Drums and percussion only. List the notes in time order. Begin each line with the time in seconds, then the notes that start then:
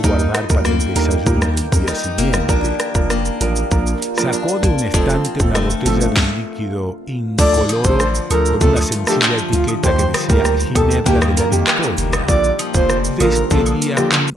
0.04 kick, shaker
0.19 shaker
0.35 cross-stick, closed hi-hat, shaker
0.50 kick, shaker
0.65 cross-stick, shaker
0.80 shaker
0.96 closed hi-hat, shaker
1.11 shaker
1.26 kick, shaker
1.42 cross-stick, shaker
1.57 closed hi-hat, shaker
1.72 kick, shaker
1.88 cross-stick, shaker
2.03 shaker
2.18 closed hi-hat, shaker
2.33 cross-stick, shaker
2.49 kick, shaker
2.64 shaker
2.80 cross-stick, closed hi-hat, shaker
2.95 kick, shaker
3.10 cross-stick, shaker
3.25 shaker
3.41 closed hi-hat, shaker
3.56 shaker
3.71 kick, shaker
3.87 shaker
4.02 closed hi-hat, shaker
4.18 cross-stick, shaker
4.33 shaker
4.48 shaker
4.63 kick, closed hi-hat, shaker
4.79 shaker
4.94 kick, shaker
5.09 shaker
5.25 closed hi-hat, shaker
5.40 kick, shaker
5.55 cross-stick, shaker
5.70 shaker
5.86 closed hi-hat, shaker
6.01 shaker
6.16 kick, snare
7.39 kick, crash, shaker
7.54 shaker
7.69 closed hi-hat, cabasa, high woodblock, shaker
7.84 kick, shaker
8.00 cross-stick, shaker
8.15 shaker
8.31 closed hi-hat, cabasa, high woodblock, shaker
8.46 shaker
8.61 kick, shaker
8.76 high woodblock, shaker
8.92 closed hi-hat, cabasa, shaker
9.07 cross-stick, shaker
9.22 clap, high woodblock, shaker
9.38 shaker
9.52 closed hi-hat, cabasa, shaker
9.68 high woodblock, shaker
9.84 kick, shaker
9.99 shaker
10.14 cross-stick, closed hi-hat, cabasa, high woodblock, shaker
10.30 kick, shaker
10.45 cross-stick, shaker
10.60 shaker
10.75 kick, closed hi-hat, cabasa, high woodblock, shaker
10.91 shaker
11.06 kick, shaker
11.22 cross-stick, high woodblock, shaker
11.37 closed hi-hat, cabasa, shaker
11.53 shaker
11.67 cross-stick, clap, high woodblock, shaker
11.83 shaker
11.97 closed hi-hat, cabasa, shaker
12.13 cross-stick, high woodblock, shaker
12.29 kick, shaker
12.44 shaker
12.59 closed hi-hat, cabasa, high woodblock, shaker
12.74 kick, shaker
12.90 cross-stick, shaker
13.05 shaker
13.20 closed hi-hat, cabasa, high woodblock, shaker
13.35 shaker
13.51 kick, shaker
13.66 high woodblock, shaker
13.82 closed hi-hat, cabasa, shaker
13.97 cross-stick, shaker
14.12 clap, high woodblock, shaker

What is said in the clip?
guardar para el desayuno del día siguiente. Sacó de un estante una botella de un líquido incoloro con una sencilla etiqueta que decía Ginebra de la Victoria. Despedía un